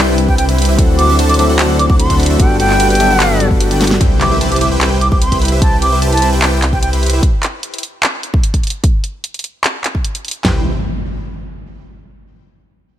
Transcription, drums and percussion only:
0.18 closed hi-hat
0.28 kick
0.38 closed hi-hat
0.49 closed hi-hat
0.58 closed hi-hat
0.62 closed hi-hat
0.65 closed hi-hat
0.78 kick, closed hi-hat
0.99 closed hi-hat
1.19 closed hi-hat
1.29 closed hi-hat
1.34 closed hi-hat
1.39 closed hi-hat
1.59 clap, closed hi-hat
1.79 closed hi-hat
1.90 kick
2.00 closed hi-hat
2.10 kick, closed hi-hat
2.20 closed hi-hat
2.23 closed hi-hat
2.26 closed hi-hat
2.40 kick, closed hi-hat
2.60 closed hi-hat
2.70 clap
2.80 closed hi-hat
2.90 closed hi-hat
2.95 closed hi-hat
3.00 closed hi-hat
3.20 clap, closed hi-hat
3.40 closed hi-hat
3.51 kick
3.60 closed hi-hat
3.71 closed hi-hat
3.81 snare, closed hi-hat
3.84 closed hi-hat
3.87 snare, closed hi-hat
4.01 kick, closed hi-hat
4.21 clap, closed hi-hat
4.41 closed hi-hat
4.52 closed hi-hat
4.56 closed hi-hat
4.61 closed hi-hat
4.81 clap, closed hi-hat
5.01 closed hi-hat
5.12 kick
5.22 closed hi-hat
5.32 kick, closed hi-hat
5.42 closed hi-hat
5.45 closed hi-hat
5.48 closed hi-hat
5.62 kick, closed hi-hat
5.82 closed hi-hat
6.02 closed hi-hat
6.13 closed hi-hat
6.17 closed hi-hat
6.22 closed hi-hat
6.42 clap, closed hi-hat
6.62 clap, closed hi-hat
6.73 kick
6.83 closed hi-hat
6.93 closed hi-hat
7.03 closed hi-hat
7.06 closed hi-hat
7.10 closed hi-hat
7.23 kick, closed hi-hat
7.43 clap, closed hi-hat
7.63 closed hi-hat
7.74 closed hi-hat
7.78 closed hi-hat
7.83 closed hi-hat
8.03 clap, closed hi-hat
8.23 closed hi-hat
8.34 kick
8.43 closed hi-hat
8.54 kick, closed hi-hat
8.63 closed hi-hat
8.67 closed hi-hat
8.70 closed hi-hat
8.84 kick, closed hi-hat
9.04 closed hi-hat
9.24 closed hi-hat
9.34 closed hi-hat
9.39 closed hi-hat
9.44 closed hi-hat
9.64 clap, closed hi-hat
9.84 clap, closed hi-hat
9.95 kick
10.05 closed hi-hat
10.15 closed hi-hat
10.25 closed hi-hat
10.28 closed hi-hat
10.31 closed hi-hat
10.45 kick, snare, clap

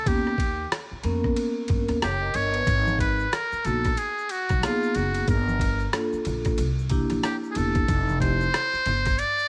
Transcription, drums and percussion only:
0.06 kick, ride
0.27 cross-stick
0.38 kick, ride
0.72 cross-stick, hi-hat pedal, ride
1.04 ride
1.24 kick, cross-stick
1.36 ride
1.68 kick, ride
1.88 cross-stick, ride
2.02 cross-stick, hi-hat pedal, ride
2.34 ride
2.54 ride
2.67 kick, ride, shaker
2.87 high conga, shaker
2.99 kick, ride, shaker
3.19 shaker
3.33 cross-stick, hi-hat pedal, ride, shaker
3.52 shaker
3.65 ride, low conga, shaker
3.85 kick, cross-stick, ride, shaker
3.97 ride, shaker
4.18 shaker
4.29 ride, shaker
4.49 kick, cross-stick, ride, high conga, shaker
4.63 cross-stick, hi-hat pedal, ride, shaker
4.83 shaker
4.95 ride, low conga, shaker
5.14 ride, shaker
5.28 kick, ride, shaker
5.48 high conga, shaker
5.60 kick, ride, shaker
5.79 shaker
5.93 cross-stick, hi-hat pedal, ride, shaker
6.13 shaker
6.25 ride, low conga, shaker
6.45 kick, cross-stick, ride, shaker
6.58 ride, shaker
6.79 shaker
6.90 kick, ride, shaker
7.10 cross-stick, ride, high conga, shaker
7.24 cross-stick, hi-hat pedal, ride, shaker
7.44 shaker
7.55 ride, low conga, shaker
7.75 kick, ride, shaker
7.88 kick, ride, shaker
8.09 high conga, shaker
8.20 kick, ride, shaker
8.40 shaker
8.54 cross-stick, hi-hat pedal, ride, shaker
8.74 shaker
8.86 ride, low conga, shaker
9.05 kick, cross-stick, ride, shaker
9.18 ride, shaker
9.39 shaker

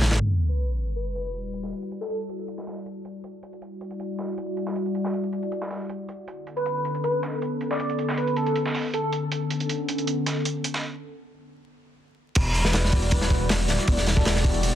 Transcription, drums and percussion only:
0.01 snare, closed hi-hat, open hi-hat
0.06 snare, closed hi-hat
0.11 snare, closed hi-hat, open hi-hat
0.15 snare, closed hi-hat
0.20 closed hi-hat
0.39 closed hi-hat
0.49 closed hi-hat
0.58 closed hi-hat
0.77 closed hi-hat
0.87 closed hi-hat
0.96 closed hi-hat
1.15 snare, closed hi-hat
1.34 closed hi-hat
1.53 closed hi-hat
1.63 snare
1.72 closed hi-hat
1.82 closed hi-hat
1.91 closed hi-hat
2.01 snare
2.10 closed hi-hat
2.20 closed hi-hat
2.29 closed hi-hat
2.39 closed hi-hat
2.48 closed hi-hat
2.58 snare
2.67 snare, open hi-hat
2.86 closed hi-hat
3.05 closed hi-hat
3.24 closed hi-hat
3.43 closed hi-hat
3.53 closed hi-hat
3.62 closed hi-hat
3.81 closed hi-hat
3.91 closed hi-hat
4.00 closed hi-hat
4.19 snare, closed hi-hat
4.38 closed hi-hat
4.57 closed hi-hat
4.67 snare
4.76 closed hi-hat
4.86 closed hi-hat
4.95 closed hi-hat
5.04 snare
5.14 closed hi-hat
5.23 closed hi-hat
5.33 closed hi-hat
5.43 closed hi-hat
5.52 closed hi-hat
5.62 snare
5.71 snare, open hi-hat
5.89 closed hi-hat
6.09 closed hi-hat
6.28 closed hi-hat
6.47 closed hi-hat
6.57 closed hi-hat
6.66 closed hi-hat
6.85 closed hi-hat
6.95 closed hi-hat
7.04 closed hi-hat
7.23 snare, closed hi-hat
7.42 closed hi-hat
7.61 closed hi-hat
7.71 snare
7.80 closed hi-hat
7.90 closed hi-hat
7.99 closed hi-hat
8.09 snare
8.18 closed hi-hat
8.27 closed hi-hat
8.36 closed hi-hat
8.46 closed hi-hat
8.56 closed hi-hat
8.66 snare
8.75 snare, open hi-hat
8.94 closed hi-hat
9.12 closed hi-hat
9.32 closed hi-hat
9.50 closed hi-hat
9.60 closed hi-hat
9.69 closed hi-hat
9.89 closed hi-hat
9.98 closed hi-hat
10.07 closed hi-hat
10.26 snare, closed hi-hat
10.45 closed hi-hat
10.64 closed hi-hat
10.74 snare
12.35 kick, closed hi-hat, open hi-hat, crash
12.54 closed hi-hat, open hi-hat
12.64 snare, closed hi-hat
12.73 snare, closed hi-hat, open hi-hat
12.85 snare
12.92 kick, closed hi-hat, open hi-hat
13.02 closed hi-hat
13.11 kick, closed hi-hat, open hi-hat
13.21 snare
13.30 kick, snare, closed hi-hat, open hi-hat
13.49 snare, closed hi-hat, open hi-hat
13.68 snare, closed hi-hat, open hi-hat
13.78 snare, closed hi-hat
13.88 kick, closed hi-hat, open hi-hat
13.97 snare, closed hi-hat
14.06 snare, closed hi-hat, open hi-hat
14.16 kick, snare
14.25 snare, closed hi-hat, open hi-hat
14.35 snare, closed hi-hat
14.44 kick, closed hi-hat, open hi-hat
14.54 closed hi-hat
14.63 closed hi-hat, open hi-hat

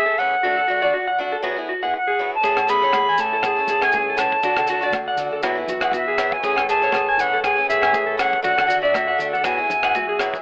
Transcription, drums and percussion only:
2.43 kick, muted conga, maracas
2.57 cross-stick, low agogo
2.68 closed hi-hat, muted conga, maracas
2.83 maracas
2.93 kick, cross-stick, high conga, low agogo, maracas
3.18 closed hi-hat, maracas
3.43 kick, cross-stick, muted conga, low agogo, maracas
3.68 closed hi-hat, high conga, maracas
3.81 cross-stick, low agogo, maracas
3.92 kick, high conga, maracas
4.17 cross-stick, closed hi-hat, muted conga, low agogo, maracas
4.32 kick
4.43 kick, muted conga, maracas
4.57 cross-stick, low agogo
4.67 closed hi-hat, muted conga, maracas
4.82 maracas
4.93 kick, cross-stick, high conga, low agogo, maracas
5.17 closed hi-hat, maracas
5.43 kick, cross-stick, muted conga, low agogo, maracas
5.68 closed hi-hat, low conga, maracas
5.81 cross-stick, low agogo, maracas
5.92 kick, high conga, maracas
6.17 cross-stick, closed hi-hat, muted conga, low agogo, maracas
6.32 kick
6.43 kick, muted conga, maracas
6.56 cross-stick, low agogo
6.69 closed hi-hat, muted conga, maracas
6.83 maracas
6.92 kick, cross-stick, high conga, low agogo, maracas
7.19 closed hi-hat, maracas
7.44 kick, cross-stick, muted conga, low agogo, maracas
7.70 closed hi-hat, maracas
7.82 cross-stick, low agogo, maracas
7.93 kick, high conga, maracas
8.19 cross-stick, closed hi-hat, muted conga, low agogo, maracas
8.33 kick
8.44 kick, muted conga, maracas
8.58 cross-stick, low agogo
8.70 closed hi-hat, muted conga, maracas
8.85 maracas
8.94 kick, cross-stick, high conga, low agogo, maracas
9.20 closed hi-hat, maracas
9.34 maracas
9.44 kick, cross-stick, muted conga, low agogo, maracas
9.70 closed hi-hat, low conga, maracas
9.83 cross-stick, low agogo, maracas
9.95 kick, high conga, maracas
10.19 cross-stick, closed hi-hat, muted conga, low agogo, maracas
10.34 kick, maracas

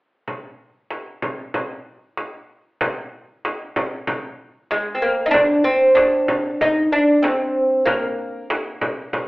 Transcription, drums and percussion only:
0.28 frame drum
0.91 frame drum
1.22 frame drum
1.54 frame drum
2.17 frame drum
2.81 frame drum
3.45 frame drum
3.76 frame drum
4.07 frame drum
4.71 frame drum
5.34 frame drum
5.97 frame drum
6.28 frame drum
6.61 frame drum
7.24 frame drum
7.87 frame drum
8.50 frame drum
8.81 frame drum
9.13 frame drum

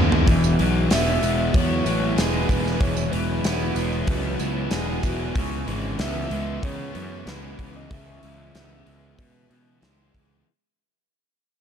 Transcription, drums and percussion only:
0.12 floor tom
0.27 kick, open hi-hat, tambourine
0.44 tambourine
0.59 open hi-hat
0.91 snare, open hi-hat, tambourine
1.08 tambourine
1.23 open hi-hat, tambourine
1.54 kick, open hi-hat
1.86 open hi-hat, tambourine
2.18 snare, open hi-hat, tambourine
2.49 kick, open hi-hat, tambourine
2.67 snare
2.81 kick, open hi-hat, tambourine
2.97 tambourine
3.13 open hi-hat
3.44 snare, open hi-hat, tambourine
3.61 tambourine
3.76 open hi-hat, tambourine
3.92 tambourine
4.07 kick, open hi-hat
4.39 open hi-hat, tambourine
4.71 snare, open hi-hat, tambourine
5.03 kick, open hi-hat, tambourine
5.36 kick, open hi-hat
5.68 open hi-hat
5.99 snare, open hi-hat
6.31 open hi-hat
6.63 kick, open hi-hat
6.95 open hi-hat
7.27 snare, open hi-hat
7.59 kick, open hi-hat
7.91 kick, open hi-hat
8.23 open hi-hat
8.55 snare, open hi-hat
8.87 open hi-hat
9.19 kick, open hi-hat
9.51 open hi-hat
9.82 snare, open hi-hat
10.14 kick, open hi-hat

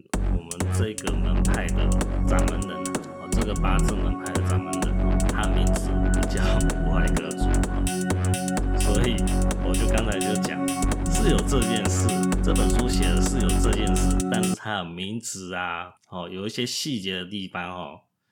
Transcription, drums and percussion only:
0.13 kick, closed hi-hat
0.51 closed hi-hat
0.60 kick, closed hi-hat
0.75 closed hi-hat
0.98 closed hi-hat
1.07 kick, closed hi-hat
1.45 closed hi-hat
1.54 kick, closed hi-hat
1.69 closed hi-hat
1.92 closed hi-hat
2.01 kick, closed hi-hat
2.39 closed hi-hat
2.48 kick, closed hi-hat
2.62 closed hi-hat
2.86 closed hi-hat
2.95 kick, closed hi-hat
3.32 closed hi-hat
3.41 kick, closed hi-hat
3.56 closed hi-hat
3.79 closed hi-hat
3.88 kick, closed hi-hat
4.26 closed hi-hat
4.35 kick, closed hi-hat
4.50 closed hi-hat
4.73 closed hi-hat
4.82 kick, closed hi-hat
5.20 closed hi-hat
5.29 kick, closed hi-hat
5.43 closed hi-hat
5.67 closed hi-hat
5.76 kick, closed hi-hat
6.14 closed hi-hat
6.23 kick, closed hi-hat
6.37 closed hi-hat
6.61 closed hi-hat
6.70 kick, closed hi-hat
7.08 closed hi-hat
7.17 kick, closed hi-hat
7.31 closed hi-hat
7.54 closed hi-hat
7.63 kick, closed hi-hat
7.87 open hi-hat
8.01 closed hi-hat
8.10 kick, closed hi-hat
8.25 closed hi-hat
8.34 open hi-hat
8.48 closed hi-hat
8.57 kick, closed hi-hat
8.80 open hi-hat
8.95 closed hi-hat
9.04 kick, closed hi-hat
9.18 closed hi-hat
9.27 open hi-hat
9.42 closed hi-hat
9.51 kick, closed hi-hat
9.74 open hi-hat
9.89 closed hi-hat
9.98 kick, closed hi-hat
10.12 closed hi-hat
10.21 open hi-hat
10.35 closed hi-hat
10.45 kick, closed hi-hat
10.68 open hi-hat
10.82 closed hi-hat
10.92 kick, closed hi-hat
11.06 closed hi-hat
11.15 open hi-hat
11.29 closed hi-hat
11.38 kick, closed hi-hat
11.62 open hi-hat
11.76 closed hi-hat
11.85 kick, closed hi-hat
12.00 closed hi-hat
12.09 open hi-hat
12.23 closed hi-hat
12.32 kick, closed hi-hat
12.56 open hi-hat
12.70 closed hi-hat
12.79 kick, closed hi-hat
12.93 closed hi-hat
13.02 open hi-hat
13.17 closed hi-hat
13.26 kick, closed hi-hat
13.40 closed hi-hat
13.49 open hi-hat
13.64 closed hi-hat
13.73 kick, closed hi-hat
13.87 closed hi-hat
13.96 open hi-hat
14.11 closed hi-hat
14.20 closed hi-hat
14.34 closed hi-hat
14.43 open hi-hat

